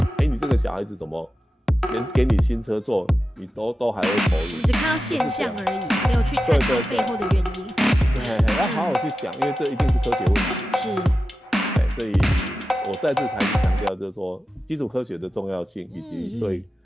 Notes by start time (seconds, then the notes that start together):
0.02 kick
0.19 kick
0.43 cross-stick
0.51 kick
1.68 kick
1.83 cross-stick
1.89 cross-stick
1.92 cross-stick
1.97 cross-stick
2.00 cross-stick
2.15 kick
2.30 kick
2.39 kick
3.09 kick
4.03 snare
4.18 snare
4.26 kick, closed hi-hat, crash
4.41 closed hi-hat
4.50 closed hi-hat
4.64 kick, closed hi-hat
4.73 snare, closed hi-hat
4.88 open hi-hat
4.97 closed hi-hat
5.11 closed hi-hat
5.20 closed hi-hat, cowbell
5.35 closed hi-hat
5.44 closed hi-hat
5.58 closed hi-hat
5.67 closed hi-hat, cowbell
5.81 closed hi-hat
5.90 snare
5.98 closed hi-hat
6.05 kick, closed hi-hat, cowbell
6.14 kick, closed hi-hat
6.28 closed hi-hat
6.37 closed hi-hat, cowbell
6.52 kick, closed hi-hat
6.61 snare, closed hi-hat
6.75 open hi-hat
6.84 closed hi-hat
6.99 closed hi-hat, cowbell
7.07 closed hi-hat
7.22 cross-stick, closed hi-hat
7.24 cross-stick
7.26 cross-stick
7.27 cross-stick
7.29 kick, cross-stick, closed hi-hat
7.46 cross-stick, closed hi-hat
7.54 closed hi-hat
7.69 closed hi-hat
7.78 snare, closed hi-hat
7.81 snare
7.84 snare
7.87 snare
7.89 kick, snare, closed hi-hat
8.01 kick, closed hi-hat
8.16 closed hi-hat
8.25 closed hi-hat
8.39 kick, closed hi-hat
8.48 snare, closed hi-hat
8.63 open hi-hat
8.71 closed hi-hat
8.95 closed hi-hat, cowbell
9.10 closed hi-hat
9.18 closed hi-hat
9.33 closed hi-hat
9.42 closed hi-hat, cowbell
9.56 closed hi-hat
9.65 closed hi-hat
9.80 kick, closed hi-hat, cowbell
9.89 kick, closed hi-hat
10.03 open hi-hat
10.12 closed hi-hat, cowbell
10.27 kick, closed hi-hat
10.36 snare, closed hi-hat
10.50 cross-stick, open hi-hat
10.59 closed hi-hat
10.74 closed hi-hat, cowbell
10.83 closed hi-hat
10.97 cross-stick, closed hi-hat
11.06 kick, closed hi-hat
11.30 closed hi-hat
11.53 snare
11.67 closed hi-hat
11.76 kick, closed hi-hat
11.91 closed hi-hat
12.00 closed hi-hat
12.14 kick, closed hi-hat
12.20 kick
12.23 kick, snare, closed hi-hat
12.28 kick
12.31 kick
12.38 open hi-hat
12.47 closed hi-hat
12.61 closed hi-hat
12.70 closed hi-hat, cowbell
12.85 closed hi-hat
12.94 closed hi-hat
13.08 closed hi-hat
13.17 closed hi-hat, cowbell
13.40 snare, closed hi-hat
13.55 kick, closed hi-hat, cowbell
13.64 kick, closed hi-hat
13.78 closed hi-hat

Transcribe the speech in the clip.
哎，你这个小孩子怎么？连给你新车坐，你都都还会头晕。我们只看到现象而已，没有去探讨背后的原因。对，要好好去想，因为这一定是科学问题。是，哎，所以我再次还是强调，就是说基础科学的重要性，以及对